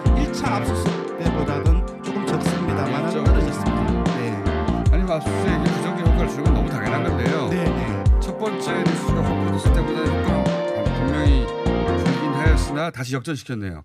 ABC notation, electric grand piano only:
X:1
M:4/4
L:1/16
Q:"Swing 16ths" 1/4=75
K:Bb
V:1 name="Electric grand piano"
[D,G,B,CF]8- [D,G,B,CF]3 [D,G,B,CF]3 z2 | [E,G,A,DF]8- [E,G,A,DF]3 [E,G,A,DF]4- [E,G,A,DF] | [D,G,B,CF]8- [D,G,B,CF]3 [D,G,B,CF]4- [D,G,B,CF] | [E,F,B,CF]8- [E,F,B,CF]3 [E,F,B,CF]4- [E,F,B,CF] |]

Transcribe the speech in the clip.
1차 압수수색 때보다는 조금 적습니다만은 1.5% 떨어졌습니다. 네. 아니면 압수수색이 부정적 효과를 주는 건 너무 당연한 건데요. 네, 네. 첫 번째 뉴스가 확 퍼졌을 때보다는 효과는 반- 분명히 줄긴 하였으나 다시 역전시켰네요.